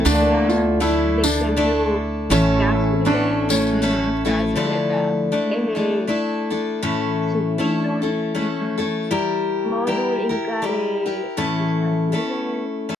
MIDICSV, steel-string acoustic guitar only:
0, 0, Header, 1, 2, 480
1, 0, Start_track
1, 0, Tempo, 754717
1, 31, Time_signature, 3, 2, 24, 8
1, 8235, End_track
2, 0, Start_track
2, 0, Title_t, "Steel-string acoustic guitar"
2, 0, Program_c, 0, 25
2, 31, Note_on_c, 0, 57, 93
2, 34, Note_on_c, 0, 50, 88
2, 36, Note_on_c, 0, 62, 85
2, 38, Note_on_c, 0, 64, 85
2, 40, Note_on_c, 0, 69, 92
2, 504, Note_off_c, 0, 62, 0
2, 508, Note_off_c, 0, 57, 0
2, 510, Note_on_c, 0, 57, 67
2, 511, Note_on_c, 0, 62, 70
2, 512, Note_off_c, 0, 50, 0
2, 517, Note_off_c, 0, 69, 0
2, 518, Note_off_c, 0, 64, 0
2, 519, Note_on_c, 0, 69, 66
2, 521, Note_on_c, 0, 64, 66
2, 783, Note_off_c, 0, 69, 0
2, 785, Note_off_c, 0, 57, 0
2, 785, Note_off_c, 0, 62, 0
2, 790, Note_off_c, 0, 64, 0
2, 791, Note_on_c, 0, 69, 58
2, 798, Note_on_c, 0, 64, 47
2, 804, Note_on_c, 0, 62, 40
2, 992, Note_off_c, 0, 62, 0
2, 992, Note_off_c, 0, 69, 0
2, 994, Note_off_c, 0, 64, 0
2, 995, Note_on_c, 0, 57, 63
2, 1000, Note_on_c, 0, 62, 74
2, 1001, Note_on_c, 0, 64, 72
2, 1001, Note_on_c, 0, 69, 80
2, 1464, Note_on_c, 0, 45, 84
2, 1467, Note_on_c, 0, 52, 83
2, 1468, Note_off_c, 0, 62, 0
2, 1469, Note_off_c, 0, 57, 0
2, 1470, Note_off_c, 0, 69, 0
2, 1470, Note_on_c, 0, 61, 91
2, 1471, Note_off_c, 0, 64, 0
2, 1471, Note_on_c, 0, 57, 98
2, 1473, Note_on_c, 0, 64, 84
2, 1473, Note_on_c, 0, 69, 97
2, 1932, Note_off_c, 0, 57, 0
2, 1938, Note_off_c, 0, 61, 0
2, 1940, Note_on_c, 0, 57, 63
2, 1941, Note_off_c, 0, 64, 0
2, 1945, Note_off_c, 0, 45, 0
2, 1946, Note_off_c, 0, 69, 0
2, 1946, Note_on_c, 0, 61, 67
2, 1947, Note_off_c, 0, 52, 0
2, 1948, Note_on_c, 0, 64, 67
2, 1953, Note_on_c, 0, 69, 66
2, 2211, Note_off_c, 0, 69, 0
2, 2215, Note_off_c, 0, 64, 0
2, 2217, Note_off_c, 0, 61, 0
2, 2218, Note_off_c, 0, 57, 0
2, 2218, Note_on_c, 0, 69, 49
2, 2223, Note_on_c, 0, 64, 46
2, 2225, Note_on_c, 0, 61, 42
2, 2232, Note_on_c, 0, 57, 42
2, 2420, Note_off_c, 0, 57, 0
2, 2425, Note_off_c, 0, 69, 0
2, 2427, Note_off_c, 0, 61, 0
2, 2428, Note_off_c, 0, 64, 0
2, 2428, Note_on_c, 0, 57, 67
2, 2434, Note_on_c, 0, 61, 69
2, 2438, Note_on_c, 0, 64, 69
2, 2440, Note_on_c, 0, 69, 67
2, 2694, Note_off_c, 0, 69, 0
2, 2699, Note_off_c, 0, 64, 0
2, 2702, Note_off_c, 0, 61, 0
2, 2702, Note_on_c, 0, 69, 53
2, 2703, Note_off_c, 0, 57, 0
2, 2707, Note_on_c, 0, 64, 52
2, 2709, Note_on_c, 0, 61, 44
2, 2713, Note_on_c, 0, 57, 48
2, 2894, Note_off_c, 0, 57, 0
2, 2897, Note_on_c, 0, 50, 60
2, 2899, Note_off_c, 0, 64, 0
2, 2900, Note_off_c, 0, 69, 0
2, 2901, Note_on_c, 0, 57, 62
2, 2902, Note_on_c, 0, 53, 59
2, 2903, Note_off_c, 0, 61, 0
2, 2906, Note_on_c, 0, 62, 56
2, 2906, Note_on_c, 0, 64, 65
2, 2908, Note_on_c, 0, 69, 69
2, 3377, Note_off_c, 0, 62, 0
2, 3379, Note_off_c, 0, 57, 0
2, 3382, Note_off_c, 0, 50, 0
2, 3382, Note_on_c, 0, 57, 47
2, 3385, Note_off_c, 0, 53, 0
2, 3385, Note_on_c, 0, 62, 46
2, 3387, Note_off_c, 0, 64, 0
2, 3390, Note_on_c, 0, 64, 46
2, 3392, Note_off_c, 0, 69, 0
2, 3395, Note_on_c, 0, 69, 45
2, 3649, Note_off_c, 0, 69, 0
2, 3655, Note_off_c, 0, 64, 0
2, 3656, Note_on_c, 0, 69, 37
2, 3657, Note_off_c, 0, 62, 0
2, 3660, Note_off_c, 0, 57, 0
2, 3663, Note_on_c, 0, 64, 35
2, 3665, Note_on_c, 0, 62, 34
2, 3668, Note_on_c, 0, 57, 32
2, 3856, Note_off_c, 0, 57, 0
2, 3860, Note_off_c, 0, 62, 0
2, 3864, Note_on_c, 0, 57, 44
2, 3865, Note_off_c, 0, 69, 0
2, 3866, Note_off_c, 0, 64, 0
2, 3868, Note_on_c, 0, 62, 46
2, 3873, Note_on_c, 0, 64, 54
2, 3873, Note_on_c, 0, 69, 52
2, 4129, Note_off_c, 0, 69, 0
2, 4131, Note_off_c, 0, 64, 0
2, 4134, Note_off_c, 0, 62, 0
2, 4137, Note_on_c, 0, 69, 39
2, 4138, Note_off_c, 0, 57, 0
2, 4139, Note_on_c, 0, 64, 40
2, 4142, Note_on_c, 0, 62, 37
2, 4146, Note_on_c, 0, 57, 31
2, 4335, Note_off_c, 0, 57, 0
2, 4337, Note_off_c, 0, 64, 0
2, 4338, Note_off_c, 0, 62, 0
2, 4338, Note_off_c, 0, 69, 0
2, 4341, Note_on_c, 0, 45, 65
2, 4341, Note_on_c, 0, 52, 55
2, 4341, Note_on_c, 0, 61, 67
2, 4342, Note_on_c, 0, 57, 65
2, 4345, Note_on_c, 0, 64, 58
2, 4346, Note_on_c, 0, 69, 72
2, 4815, Note_off_c, 0, 57, 0
2, 4822, Note_off_c, 0, 61, 0
2, 4822, Note_on_c, 0, 57, 46
2, 4825, Note_off_c, 0, 45, 0
2, 4828, Note_off_c, 0, 69, 0
2, 4830, Note_off_c, 0, 64, 0
2, 4830, Note_on_c, 0, 61, 46
2, 4832, Note_on_c, 0, 64, 46
2, 4834, Note_on_c, 0, 69, 47
2, 5091, Note_off_c, 0, 69, 0
2, 5098, Note_off_c, 0, 64, 0
2, 5099, Note_on_c, 0, 69, 37
2, 5100, Note_off_c, 0, 61, 0
2, 5101, Note_off_c, 0, 57, 0
2, 5105, Note_on_c, 0, 64, 39
2, 5108, Note_on_c, 0, 61, 35
2, 5112, Note_on_c, 0, 57, 31
2, 5300, Note_off_c, 0, 57, 0
2, 5303, Note_off_c, 0, 61, 0
2, 5307, Note_off_c, 0, 69, 0
2, 5308, Note_off_c, 0, 64, 0
2, 5308, Note_on_c, 0, 57, 51
2, 5310, Note_on_c, 0, 61, 51
2, 5316, Note_on_c, 0, 64, 53
2, 5317, Note_on_c, 0, 69, 46
2, 5574, Note_off_c, 0, 69, 0
2, 5581, Note_off_c, 0, 64, 0
2, 5581, Note_on_c, 0, 69, 44
2, 5582, Note_off_c, 0, 61, 0
2, 5584, Note_off_c, 0, 57, 0
2, 5589, Note_on_c, 0, 64, 43
2, 5590, Note_on_c, 0, 61, 35
2, 5595, Note_on_c, 0, 57, 31
2, 5785, Note_off_c, 0, 64, 0
2, 5788, Note_off_c, 0, 69, 0
2, 5789, Note_off_c, 0, 57, 0
2, 5790, Note_off_c, 0, 61, 0
2, 5792, Note_on_c, 0, 55, 63
2, 5793, Note_on_c, 0, 64, 59
2, 5794, Note_on_c, 0, 67, 73
2, 5799, Note_on_c, 0, 70, 75
2, 5818, Note_off_c, 0, 52, 0
2, 6269, Note_off_c, 0, 55, 0
2, 6273, Note_off_c, 0, 67, 0
2, 6275, Note_off_c, 0, 70, 0
2, 6276, Note_off_c, 0, 64, 0
2, 6276, Note_on_c, 0, 55, 50
2, 6279, Note_on_c, 0, 64, 46
2, 6283, Note_on_c, 0, 67, 51
2, 6287, Note_on_c, 0, 70, 51
2, 6538, Note_off_c, 0, 70, 0
2, 6545, Note_off_c, 0, 67, 0
2, 6546, Note_off_c, 0, 64, 0
2, 6546, Note_on_c, 0, 70, 42
2, 6549, Note_off_c, 0, 55, 0
2, 6553, Note_on_c, 0, 67, 34
2, 6554, Note_on_c, 0, 64, 34
2, 6749, Note_off_c, 0, 64, 0
2, 6751, Note_off_c, 0, 70, 0
2, 6753, Note_on_c, 0, 55, 51
2, 6755, Note_off_c, 0, 67, 0
2, 6757, Note_on_c, 0, 64, 47
2, 6763, Note_on_c, 0, 67, 49
2, 6766, Note_on_c, 0, 70, 58
2, 7024, Note_off_c, 0, 70, 0
2, 7027, Note_off_c, 0, 67, 0
2, 7028, Note_off_c, 0, 55, 0
2, 7030, Note_off_c, 0, 64, 0
2, 7032, Note_on_c, 0, 70, 43
2, 7035, Note_on_c, 0, 67, 38
2, 7041, Note_on_c, 0, 64, 37
2, 7231, Note_off_c, 0, 64, 0
2, 7231, Note_on_c, 0, 45, 57
2, 7233, Note_on_c, 0, 57, 62
2, 7234, Note_on_c, 0, 52, 64
2, 7234, Note_on_c, 0, 61, 67
2, 7235, Note_off_c, 0, 70, 0
2, 7236, Note_off_c, 0, 67, 0
2, 7237, Note_on_c, 0, 69, 72
2, 7239, Note_on_c, 0, 64, 70
2, 7701, Note_off_c, 0, 57, 0
2, 7706, Note_off_c, 0, 61, 0
2, 7708, Note_on_c, 0, 57, 43
2, 7711, Note_off_c, 0, 64, 0
2, 7712, Note_off_c, 0, 45, 0
2, 7713, Note_on_c, 0, 61, 53
2, 7714, Note_off_c, 0, 52, 0
2, 7716, Note_off_c, 0, 69, 0
2, 7718, Note_on_c, 0, 64, 45
2, 7723, Note_on_c, 0, 69, 47
2, 8189, Note_off_c, 0, 57, 0
2, 8190, Note_off_c, 0, 61, 0
2, 8195, Note_off_c, 0, 64, 0
2, 8197, Note_off_c, 0, 69, 0
2, 8197, Note_on_c, 0, 57, 41
2, 8198, Note_on_c, 0, 61, 48
2, 8203, Note_on_c, 0, 64, 45
2, 8205, Note_on_c, 0, 69, 54
2, 8235, Note_off_c, 0, 57, 0
2, 8235, Note_off_c, 0, 61, 0
2, 8235, Note_off_c, 0, 64, 0
2, 8235, Note_off_c, 0, 69, 0
2, 8235, End_track
0, 0, End_of_file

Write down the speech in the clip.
italiană. Mm-hmm. De exemplu, cazurile. Mm-hmm. Cazurile, da. Mm-hmm. E, supinul, mm-hmm. modul în care substantive